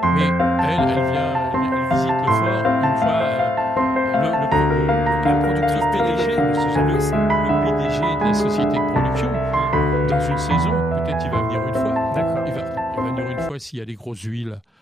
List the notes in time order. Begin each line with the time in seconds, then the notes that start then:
0.03 F2 C6
0.21 C5
0.40 C4 F5
0.59 A5
0.78 C3 F5
0.96 C5
1.16 F5
1.35 A5
1.54 C4 C6
1.72 C5
1.91 C3 F5
2.09 A5
2.27 A2 C6
2.46 C5
2.65 C4 F5
2.83 A5
3.02 A3 F5
3.20 C5
3.39 F5
3.57 A5
3.77 C4 C6
3.96 C5
4.14 A3 F5
4.33 A5
4.52 D2 A#5
4.70 A#4
4.89 A#3 F5
5.06 A#5
5.25 D3 F5
5.44 A#4
5.63 F5
5.81 A#5
5.99 A#3 F5
6.19 A#4
6.38 D3 F5
6.57 A#5
6.75 D2 G#5
6.94 G#4
7.12 G#3 E5
7.30 B5
7.49 D3 E5
7.66 G#4
7.85 E5
8.03 B5
8.21 G#3 G#5
8.40 G#4
8.58 D3 E5
8.76 B5
8.96 C2 A5
9.15 A4
9.34 E5
9.53 C6
9.73 D2 B5
9.92 B4
10.12 F5
10.31 B5
10.51 E2 B5
10.71 B4
10.91 E5
11.12 G#5
11.33 A2 C6
11.55 C5
11.75 C4 E5
11.96 A5
12.16 E3 E5
12.36 C5
12.57 E5
12.77 A5
12.97 C4 C6
13.18 C5
13.37 E3 E5